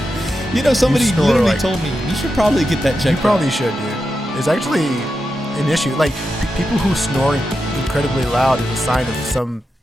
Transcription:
Already playing: fingered electric bass F#1, distorted electric guitar A2 E3 A3, overdriven electric guitar A2 E3 A3 C#4 E4, string machine A3 E5 B5 C#6, twelve-string acoustic guitar F#4 C#5, lead electric guitar E5
0.27 fingered electric bass F#1, distorted electric guitar F#2 C#3 F#3, overdriven electric guitar F#3 A3 C#4, twelve-string acoustic guitar C#5, string machine F#5 C#6, lead electric guitar A5, kick, crash
0.32 overdriven electric guitar F#4
0.65 fingered electric bass F#1, twelve-string acoustic guitar A4, lead electric guitar A5, crash
0.83 kick
1.01 fingered electric bass F#1, twelve-string acoustic guitar G#4, lead electric guitar F#5, tambourine, crash
1.36 distorted electric guitar F#2 C#3 F#3, twelve-string acoustic guitar F#4, lead electric guitar F#5, crash
1.73 fingered electric bass F#1, overdriven electric guitar F#3 A3 C#4 F#4, lead electric guitar G#5, snare, crash
2.08 fingered electric bass F#1, twelve-string acoustic guitar G#4, lead electric guitar F#5, crash
2.44 fingered electric bass F#1, twelve-string acoustic guitar F#4, tambourine, crash
2.82 fingered electric bass E1, crash
3.17 distorted electric guitar C#3 G#3 C#4, overdriven electric guitar C#3 G#3 B3, string machine B4 C#6, twelve-string acoustic guitar C#5, lead electric guitar E5
3.21 overdriven electric guitar F4
3.53 twelve-string acoustic guitar A5
3.90 twelve-string acoustic guitar G#4
4.25 distorted electric guitar C#3 G#3 C#4, lead electric guitar D5
4.61 overdriven electric guitar C#3 G#3 B3 F4
4.65 lead electric guitar C#5
4.98 twelve-string acoustic guitar G#4
5.36 lead electric guitar C#5
6.05 fingered electric bass A1, overdriven electric guitar A2 E3 A3 C#4 E4 A4, distorted electric guitar A2 E3 A3, string machine A4 E5 G#5 C#6, twelve-string acoustic guitar C#5, lead electric guitar G#5, kick, crash
6.41 fingered electric bass A1, distorted electric guitar A2 E3 A3, overdriven electric guitar A3 C#4 E4 A4, twelve-string acoustic guitar A4, kick, crash
6.61 distorted electric guitar E3 A3
6.77 fingered electric bass A1, overdriven electric guitar A2 E3 A3 C#4 E4 A4, distorted electric guitar A2 E3, lead electric guitar F#5, twelve-string acoustic guitar G#5, tambourine, crash
6.81 distorted electric guitar A3
6.96 overdriven electric guitar A3 C#4 E4 A4
7.14 fingered electric bass A1, distorted electric guitar A2 E3 A3, overdriven electric guitar A3 C#4 E4 A4, twelve-string acoustic guitar F#4, crash
7.33 distorted electric guitar E3 A3, overdriven electric guitar A3 C#4 E4 A4
7.51 fingered electric bass A1, lead electric guitar E5, snare, crash
7.69 distorted electric guitar E3 A3, overdriven electric guitar A3 C#4 E4 A4
7.86 fingered electric bass A1, distorted electric guitar A2 E3 A3, overdriven electric guitar A3 C#4 E4, twelve-string acoustic guitar G#5, kick, crash
7.91 overdriven electric guitar A4
8.06 distorted electric guitar E3 A3
8.22 fingered electric bass A1, overdriven electric guitar A2 E3 A3 C#4 E4 A4, distorted electric guitar A2 E3, twelve-string acoustic guitar F#4, lead electric guitar E5, kick, tambourine, crash
8.26 distorted electric guitar A3
8.41 distorted electric guitar E3 A3, overdriven electric guitar A3 C#4 E4 A4
8.58 fingered electric bass A1, distorted electric guitar A2 E3 A3, muted overdriven electric guitar stroke, crash
8.77 distorted electric guitar E3 A3, overdriven electric guitar A3 C#4 E4 A4
8.92 fingered electric bass D2, distorted electric guitar D3 A3, overdriven electric guitar D3 A3, string machine D4 F#5, twelve-string acoustic guitar C#5, lead electric guitar A5, kick, crash
8.97 overdriven electric guitar D4 F#4 A4, distorted electric guitar D4
9.30 fingered electric bass D2, distorted electric guitar D3 A3 D4, overdriven electric guitar A3 D4 F#4 A4, twelve-string acoustic guitar A4, kick, crash

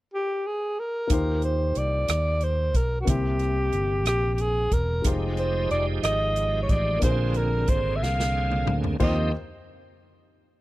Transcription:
0.14 alto saxophone G4
0.46 alto saxophone G#4
0.79 alto saxophone A#4
1.08 fingered electric bass D#2, grand piano D#3 A#3 D#4 F4, kick, closed hi-hat
1.12 grand piano G4 C5
1.42 alto saxophone C5, closed hi-hat
1.75 fingered electric bass C2, alto saxophone D5, closed hi-hat
2.08 fingered electric bass D#2, cross-stick, closed hi-hat
2.41 alto saxophone C5, closed hi-hat
2.74 fingered electric bass B1, alto saxophone A#4, kick, closed hi-hat
3.01 grand piano A#3, alto saxophone F#4
3.06 fingered electric bass C2, grand piano C3 C4 E4 G5, alto saxophone G4, kick, closed hi-hat
3.10 grand piano C5
3.39 cross-stick, closed hi-hat
3.73 fingered electric bass G1, closed hi-hat
4.05 fingered electric bass A#1, alto saxophone G4, cross-stick, closed hi-hat
4.34 alto saxophone G4, closed hi-hat
4.41 alto saxophone G#4
4.72 fingered electric bass E1, alto saxophone A#4, kick, closed hi-hat
5.02 fingered electric bass F1, tonewheel organ F3 G#3 D#4 G4, grand piano G#3 D#4 F4 G4, kick, closed hi-hat
5.07 grand piano C5
5.37 alto saxophone C5, closed hi-hat
5.71 fingered electric bass F1, alto saxophone D5, closed hi-hat
6.03 fingered electric bass G#1, alto saxophone D#5, cross-stick, closed hi-hat
6.36 closed hi-hat
6.63 alto saxophone C#5
6.69 fingered electric bass A1, alto saxophone D5, kick, closed hi-hat
6.99 fingered electric bass A#1, grand piano A#2 A#3 D4 F4, tonewheel organ D3 A#3 G#4, kick, closed hi-hat
7.04 tonewheel organ C4, grand piano G#4 A#4, alto saxophone C5
7.11 grand piano C5
7.34 alto saxophone A#4, closed hi-hat
7.68 alto saxophone C5, kick, closed hi-hat
7.96 alto saxophone E5
8.02 fingered electric bass C2, alto saxophone F5, snare
8.20 snare
8.51 mid tom
8.66 fingered electric bass D2, mid tom
8.84 floor tom
9.00 grand piano D#2 A#3 D#4 F4 G4 C5, fingered electric bass D#2, tonewheel organ F3 C4 D#4 G4, alto saxophone D#5, kick, crash

